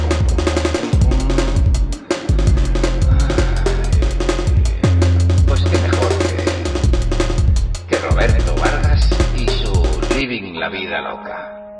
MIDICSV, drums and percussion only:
0, 0, Header, 1, 2, 480
1, 0, Start_track
1, 0, Key_signature, -4, "minor"
1, 0, Tempo, 363636
1, 1341, Time_signature, 4, 2, 24, 8
1, 13492, End_track
2, 0, Start_track
2, 0, Title_t, "Drums"
2, 141, Note_on_c, 9, 38, 101
2, 141, Note_on_c, 9, 42, 80
2, 270, Note_on_c, 9, 36, 97
2, 273, Note_off_c, 9, 38, 0
2, 273, Note_off_c, 9, 42, 0
2, 377, Note_on_c, 9, 42, 90
2, 402, Note_off_c, 9, 36, 0
2, 507, Note_on_c, 9, 38, 60
2, 509, Note_off_c, 9, 42, 0
2, 618, Note_off_c, 9, 38, 0
2, 618, Note_on_c, 9, 38, 112
2, 618, Note_on_c, 9, 42, 82
2, 746, Note_off_c, 9, 38, 0
2, 746, Note_off_c, 9, 42, 0
2, 746, Note_on_c, 9, 38, 103
2, 746, Note_on_c, 9, 42, 85
2, 856, Note_off_c, 9, 38, 0
2, 856, Note_off_c, 9, 42, 0
2, 856, Note_on_c, 9, 38, 104
2, 856, Note_on_c, 9, 42, 81
2, 983, Note_off_c, 9, 38, 0
2, 983, Note_off_c, 9, 42, 0
2, 983, Note_on_c, 9, 38, 99
2, 983, Note_on_c, 9, 42, 77
2, 1099, Note_off_c, 9, 38, 0
2, 1099, Note_on_c, 9, 38, 47
2, 1115, Note_off_c, 9, 42, 0
2, 1226, Note_on_c, 9, 42, 62
2, 1231, Note_off_c, 9, 38, 0
2, 1339, Note_off_c, 9, 42, 0
2, 1339, Note_on_c, 9, 42, 89
2, 1341, Note_on_c, 9, 36, 117
2, 1469, Note_on_c, 9, 38, 51
2, 1471, Note_off_c, 9, 42, 0
2, 1473, Note_off_c, 9, 36, 0
2, 1583, Note_on_c, 9, 42, 69
2, 1601, Note_off_c, 9, 38, 0
2, 1712, Note_on_c, 9, 38, 57
2, 1715, Note_off_c, 9, 42, 0
2, 1823, Note_off_c, 9, 38, 0
2, 1823, Note_on_c, 9, 38, 121
2, 1823, Note_on_c, 9, 42, 90
2, 1952, Note_off_c, 9, 38, 0
2, 1952, Note_on_c, 9, 38, 45
2, 1955, Note_off_c, 9, 42, 0
2, 2062, Note_on_c, 9, 36, 97
2, 2063, Note_on_c, 9, 42, 67
2, 2084, Note_off_c, 9, 38, 0
2, 2191, Note_off_c, 9, 36, 0
2, 2191, Note_on_c, 9, 36, 97
2, 2195, Note_off_c, 9, 42, 0
2, 2302, Note_on_c, 9, 42, 92
2, 2323, Note_off_c, 9, 36, 0
2, 2434, Note_off_c, 9, 42, 0
2, 2540, Note_on_c, 9, 42, 76
2, 2672, Note_off_c, 9, 42, 0
2, 2780, Note_on_c, 9, 38, 110
2, 2780, Note_on_c, 9, 42, 84
2, 2912, Note_off_c, 9, 38, 0
2, 2912, Note_off_c, 9, 42, 0
2, 3021, Note_on_c, 9, 42, 66
2, 3151, Note_on_c, 9, 38, 48
2, 3153, Note_off_c, 9, 42, 0
2, 3261, Note_on_c, 9, 42, 91
2, 3262, Note_on_c, 9, 36, 114
2, 3283, Note_off_c, 9, 38, 0
2, 3391, Note_on_c, 9, 38, 42
2, 3393, Note_off_c, 9, 42, 0
2, 3394, Note_off_c, 9, 36, 0
2, 3501, Note_on_c, 9, 42, 67
2, 3523, Note_off_c, 9, 38, 0
2, 3632, Note_on_c, 9, 38, 50
2, 3633, Note_off_c, 9, 42, 0
2, 3743, Note_off_c, 9, 38, 0
2, 3743, Note_on_c, 9, 38, 114
2, 3743, Note_on_c, 9, 42, 92
2, 3875, Note_off_c, 9, 38, 0
2, 3875, Note_off_c, 9, 42, 0
2, 3982, Note_on_c, 9, 36, 99
2, 3982, Note_on_c, 9, 42, 69
2, 4111, Note_off_c, 9, 36, 0
2, 4111, Note_on_c, 9, 36, 97
2, 4114, Note_off_c, 9, 42, 0
2, 4220, Note_on_c, 9, 42, 94
2, 4243, Note_off_c, 9, 36, 0
2, 4352, Note_off_c, 9, 42, 0
2, 4354, Note_on_c, 9, 38, 60
2, 4462, Note_off_c, 9, 38, 0
2, 4462, Note_on_c, 9, 38, 113
2, 4462, Note_on_c, 9, 42, 83
2, 4594, Note_off_c, 9, 38, 0
2, 4594, Note_off_c, 9, 42, 0
2, 4705, Note_on_c, 9, 42, 60
2, 4832, Note_off_c, 9, 42, 0
2, 4832, Note_on_c, 9, 38, 102
2, 4832, Note_on_c, 9, 42, 83
2, 4964, Note_off_c, 9, 38, 0
2, 4964, Note_off_c, 9, 42, 0
2, 5072, Note_on_c, 9, 42, 62
2, 5181, Note_off_c, 9, 42, 0
2, 5181, Note_on_c, 9, 36, 117
2, 5181, Note_on_c, 9, 42, 89
2, 5309, Note_on_c, 9, 38, 56
2, 5313, Note_off_c, 9, 36, 0
2, 5313, Note_off_c, 9, 42, 0
2, 5421, Note_on_c, 9, 42, 66
2, 5441, Note_off_c, 9, 38, 0
2, 5548, Note_on_c, 9, 38, 56
2, 5553, Note_off_c, 9, 42, 0
2, 5660, Note_off_c, 9, 38, 0
2, 5660, Note_on_c, 9, 38, 116
2, 5660, Note_on_c, 9, 42, 86
2, 5791, Note_off_c, 9, 38, 0
2, 5791, Note_on_c, 9, 38, 45
2, 5792, Note_off_c, 9, 42, 0
2, 5901, Note_on_c, 9, 42, 71
2, 5902, Note_on_c, 9, 36, 94
2, 5923, Note_off_c, 9, 38, 0
2, 6030, Note_off_c, 9, 36, 0
2, 6030, Note_on_c, 9, 36, 99
2, 6033, Note_off_c, 9, 42, 0
2, 6142, Note_on_c, 9, 42, 89
2, 6162, Note_off_c, 9, 36, 0
2, 6274, Note_off_c, 9, 42, 0
2, 6384, Note_on_c, 9, 38, 105
2, 6384, Note_on_c, 9, 42, 82
2, 6516, Note_off_c, 9, 38, 0
2, 6516, Note_off_c, 9, 42, 0
2, 6623, Note_on_c, 9, 38, 108
2, 6623, Note_on_c, 9, 42, 88
2, 6755, Note_off_c, 9, 38, 0
2, 6755, Note_off_c, 9, 42, 0
2, 6862, Note_on_c, 9, 42, 69
2, 6991, Note_on_c, 9, 38, 44
2, 6994, Note_off_c, 9, 42, 0
2, 7099, Note_on_c, 9, 42, 88
2, 7100, Note_on_c, 9, 36, 116
2, 7123, Note_off_c, 9, 38, 0
2, 7229, Note_on_c, 9, 38, 39
2, 7231, Note_off_c, 9, 42, 0
2, 7232, Note_off_c, 9, 36, 0
2, 7341, Note_on_c, 9, 42, 65
2, 7361, Note_off_c, 9, 38, 0
2, 7470, Note_on_c, 9, 38, 51
2, 7473, Note_off_c, 9, 42, 0
2, 7582, Note_off_c, 9, 38, 0
2, 7582, Note_on_c, 9, 38, 118
2, 7582, Note_on_c, 9, 42, 88
2, 7714, Note_off_c, 9, 38, 0
2, 7714, Note_off_c, 9, 42, 0
2, 7823, Note_on_c, 9, 38, 110
2, 7823, Note_on_c, 9, 42, 80
2, 7949, Note_off_c, 9, 38, 0
2, 7949, Note_off_c, 9, 42, 0
2, 7949, Note_on_c, 9, 38, 107
2, 7949, Note_on_c, 9, 42, 77
2, 8059, Note_off_c, 9, 38, 0
2, 8059, Note_off_c, 9, 42, 0
2, 8059, Note_on_c, 9, 38, 109
2, 8059, Note_on_c, 9, 42, 84
2, 8190, Note_off_c, 9, 38, 0
2, 8190, Note_off_c, 9, 42, 0
2, 8190, Note_on_c, 9, 38, 97
2, 8190, Note_on_c, 9, 42, 67
2, 8247, Note_off_c, 9, 38, 0
2, 8247, Note_off_c, 9, 42, 0
2, 8247, Note_on_c, 9, 38, 94
2, 8247, Note_on_c, 9, 42, 69
2, 8299, Note_off_c, 9, 42, 0
2, 8299, Note_on_c, 9, 42, 71
2, 8379, Note_off_c, 9, 38, 0
2, 8429, Note_on_c, 9, 38, 43
2, 8431, Note_off_c, 9, 42, 0
2, 8540, Note_off_c, 9, 38, 0
2, 8540, Note_on_c, 9, 38, 114
2, 8540, Note_on_c, 9, 42, 87
2, 8672, Note_off_c, 9, 38, 0
2, 8672, Note_off_c, 9, 42, 0
2, 8783, Note_on_c, 9, 38, 55
2, 8783, Note_on_c, 9, 42, 69
2, 8913, Note_off_c, 9, 38, 0
2, 8913, Note_on_c, 9, 38, 56
2, 8915, Note_off_c, 9, 42, 0
2, 9022, Note_on_c, 9, 36, 107
2, 9023, Note_on_c, 9, 42, 86
2, 9045, Note_off_c, 9, 38, 0
2, 9152, Note_on_c, 9, 38, 55
2, 9154, Note_off_c, 9, 36, 0
2, 9155, Note_off_c, 9, 42, 0
2, 9264, Note_on_c, 9, 42, 68
2, 9284, Note_off_c, 9, 38, 0
2, 9393, Note_on_c, 9, 38, 56
2, 9396, Note_off_c, 9, 42, 0
2, 9502, Note_off_c, 9, 38, 0
2, 9502, Note_on_c, 9, 38, 121
2, 9502, Note_on_c, 9, 42, 88
2, 9632, Note_off_c, 9, 38, 0
2, 9632, Note_on_c, 9, 38, 46
2, 9634, Note_off_c, 9, 42, 0
2, 9741, Note_on_c, 9, 36, 93
2, 9741, Note_on_c, 9, 42, 69
2, 9764, Note_off_c, 9, 38, 0
2, 9870, Note_off_c, 9, 36, 0
2, 9870, Note_on_c, 9, 36, 100
2, 9873, Note_off_c, 9, 42, 0
2, 9982, Note_on_c, 9, 42, 93
2, 10002, Note_off_c, 9, 36, 0
2, 10114, Note_off_c, 9, 42, 0
2, 10225, Note_on_c, 9, 42, 68
2, 10357, Note_off_c, 9, 42, 0
2, 10465, Note_on_c, 9, 38, 116
2, 10465, Note_on_c, 9, 42, 89
2, 10597, Note_off_c, 9, 38, 0
2, 10597, Note_off_c, 9, 42, 0
2, 10704, Note_on_c, 9, 42, 68
2, 10834, Note_on_c, 9, 38, 46
2, 10836, Note_off_c, 9, 42, 0
2, 10943, Note_on_c, 9, 36, 111
2, 10944, Note_on_c, 9, 42, 88
2, 10966, Note_off_c, 9, 38, 0
2, 11075, Note_off_c, 9, 36, 0
2, 11075, Note_on_c, 9, 38, 40
2, 11076, Note_off_c, 9, 42, 0
2, 11184, Note_on_c, 9, 42, 68
2, 11207, Note_off_c, 9, 38, 0
2, 11311, Note_on_c, 9, 38, 50
2, 11316, Note_off_c, 9, 42, 0
2, 11421, Note_off_c, 9, 38, 0
2, 11421, Note_on_c, 9, 38, 116
2, 11421, Note_on_c, 9, 42, 87
2, 11553, Note_off_c, 9, 38, 0
2, 11553, Note_off_c, 9, 42, 0
2, 11663, Note_on_c, 9, 36, 95
2, 11663, Note_on_c, 9, 42, 71
2, 11791, Note_off_c, 9, 36, 0
2, 11791, Note_on_c, 9, 36, 99
2, 11795, Note_off_c, 9, 42, 0
2, 11902, Note_on_c, 9, 42, 94
2, 11923, Note_off_c, 9, 36, 0
2, 12032, Note_on_c, 9, 38, 61
2, 12034, Note_off_c, 9, 42, 0
2, 12142, Note_off_c, 9, 38, 0
2, 12142, Note_on_c, 9, 38, 112
2, 12142, Note_on_c, 9, 42, 86
2, 12274, Note_off_c, 9, 38, 0
2, 12274, Note_off_c, 9, 42, 0
2, 12384, Note_on_c, 9, 42, 57
2, 12509, Note_off_c, 9, 42, 0
2, 12509, Note_on_c, 9, 38, 102
2, 12509, Note_on_c, 9, 42, 80
2, 12641, Note_off_c, 9, 38, 0
2, 12641, Note_off_c, 9, 42, 0
2, 12747, Note_on_c, 9, 42, 61
2, 12862, Note_off_c, 9, 42, 0
2, 12862, Note_on_c, 9, 36, 110
2, 12862, Note_on_c, 9, 42, 95
2, 12992, Note_on_c, 9, 38, 54
2, 12994, Note_off_c, 9, 36, 0
2, 12994, Note_off_c, 9, 42, 0
2, 13105, Note_on_c, 9, 42, 69
2, 13124, Note_off_c, 9, 38, 0
2, 13233, Note_on_c, 9, 38, 56
2, 13237, Note_off_c, 9, 42, 0
2, 13341, Note_off_c, 9, 38, 0
2, 13341, Note_on_c, 9, 38, 118
2, 13341, Note_on_c, 9, 42, 91
2, 13473, Note_off_c, 9, 38, 0
2, 13473, Note_off_c, 9, 42, 0
2, 13492, End_track
0, 0, End_of_file